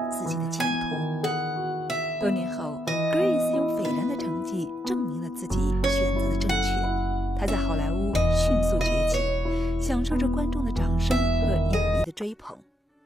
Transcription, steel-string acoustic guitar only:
0.60 G#5
1.24 F#5
1.90 E5
2.87 D#5
3.85 B4
5.84 C#5
6.49 F#5
7.48 E5
8.15 D#5
8.81 D#5
9.14 C#5
11.11 E5
11.73 D#5

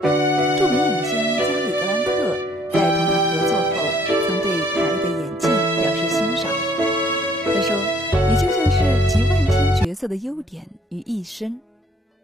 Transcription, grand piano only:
0.03 D3 F#4 B4 D5
0.38 F#4 B4 E5
0.72 F#4 B4 D5
1.39 F#4 B4 E5
2.06 F#4 B4 D5
2.74 E3 E4 G4 D5
3.07 E4 G4 D5
3.41 E4 G4 B4
4.09 E4 G4 A4
4.76 E4 G4 E5
5.43 E3 E4 A4 C#5
5.77 E4 A4 C#5
6.11 E4 A4 E5
6.78 E4 A4 E5
7.46 E4 A4 B4
8.12 F#4 A4 C#5
8.47 F#4 A4 B4
8.80 F#4 A4 C#5
9.48 F#4 A4 C#5

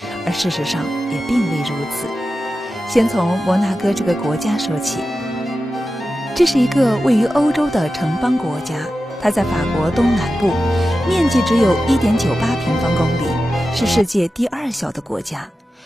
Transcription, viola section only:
0.00 D4
0.53 C#4
1.63 E4
2.72 F4
3.82 C#4
4.91 A#3
6.01 G#3
7.13 C4
9.37 G#3
9.65 G#3
9.93 G#3
10.21 G#3
10.48 A#3
10.75 A#3
11.02 A#3
11.30 A#3
11.58 C4
11.85 C4
12.14 C4
12.42 C4
12.68 C4
12.95 C4
13.24 C4
13.52 C4
13.79 C4

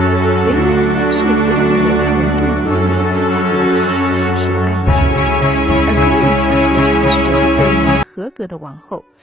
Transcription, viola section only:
Already playing: C#4 A4
0.55 D4 F#4
2.71 C#4 A4
4.87 C#4 E4
5.14 C#4 E4
5.41 C#4 E4
5.68 C#4 E4
5.95 C#4 E4
6.23 C#4 E4
6.50 C#4 E4
6.77 C#4 E4
7.04 C#4 E4
7.31 C#4 E4
7.58 C#4 E4
7.85 C#4 E4

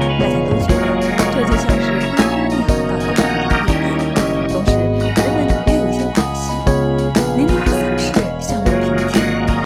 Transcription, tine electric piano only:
Already playing: C#3
0.19 B3 F4 G#4 C#5
0.68 A#3 F4 F#4 C#5
1.19 A3 F4 F#4 D#5
1.24 A#3
1.68 A#3 E4 F#4 C#5
2.18 A3 E4 F#4 C#5
2.24 A#3
2.68 B3 F#4 A#4 D#5
3.18 B3 F#4 A#4 F5
3.25 F#5
3.68 D#3 C#4 E4 G4 D5
3.74 D#5
4.17 C#4 E4 G4 D#5
4.67 G#2 B3 F#4 G#4 D#5
5.17 B3 F#4 G#4 D#5
5.66 B3 F#4 G#4 D#5
6.18 F#5 D#6
6.49 D#5 B5
6.66 C#3 B3 F4 G#4 C#5
7.17 B3 F4 G#4 B4
7.66 B3 F4 G#4 B4
7.73 C#5
8.16 D#5
8.49 G#4 F5
8.65 A#3 F4 F#4 B4
8.72 C#5
9.14 G#3 F4 F#4
9.19 A#3

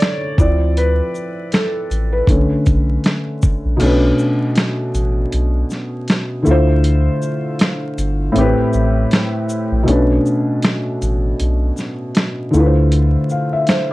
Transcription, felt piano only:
Already playing: A4 B4 C#5 D5
0.38 F3 C4 E4 D5
0.77 B4
1.53 A4
2.12 B4
2.29 D3 A3 C#4
3.77 B2 A3
3.81 C#4 D4
3.86 B4
6.43 D3 A3 E4
6.49 F4 C5
8.32 A2 A3
8.36 C4 G4 B4
9.83 B2 A3
9.87 C#4 D4 B4
12.51 D3 A3
12.55 E4 F4
12.60 B4
12.66 C5
13.31 F5
13.53 E5
13.69 C5

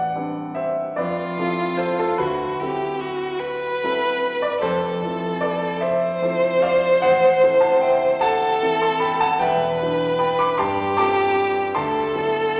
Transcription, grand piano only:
Already playing: A1 D5 F#5
0.15 G3 C4 D4 B4
0.55 C5 E5
0.96 F2 B4 D5
1.38 F3 C4 E4 A4
1.77 A4 C5
1.99 F4 A4
2.18 D2 F#4 B4
2.61 F#3 C4 E4 A4
3.83 F#3 C4 E4 A4
4.42 B4 D5
4.62 F1 F2 A4 C5
5.03 F3 C4 E4 A4
5.41 B4 D5
5.81 C5 E5
6.22 F3 C4 E4 A4
6.62 D5 F5
7.02 A1 C5 F#5
7.42 E3 C4 E4 A4
7.61 F#5 A5
7.81 E5 G5
8.21 F#5 A5
8.63 E3 C4 E4 A4
8.82 A5 C6
9.00 G5 B5
9.20 F#5 A5
9.39 E1 E2 E5 G5
9.82 F#3 D4 E4 B4
10.19 G5 B5
10.39 B5 D6
10.58 G2 A5 C6
10.97 G3 C4 F4 A4 A5 D6
11.75 D2 A5 C6
12.15 F#3 B3 E4 A4

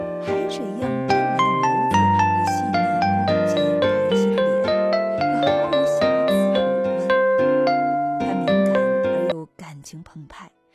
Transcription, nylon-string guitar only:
Already playing: F3 A#3 D#4 G4
0.27 A#3 D#4 G4
0.82 C3
1.08 A#3 D#4 G4
1.91 G2 F3 A#3 D4
2.73 F3 A#3 D4
3.02 G2
3.28 F3 A#3 D4
3.82 A#3 F4 A4
4.10 G3
4.64 A#3 F4 A4
5.18 D3
5.47 A#3 F4 A4
6.01 C4 F4 A#4
6.29 G3
6.84 C4 F4 A#4
7.38 D3 C4 F4 A#4
8.20 C4 F4 A#4
8.48 G3
9.03 C4 F4 A#4

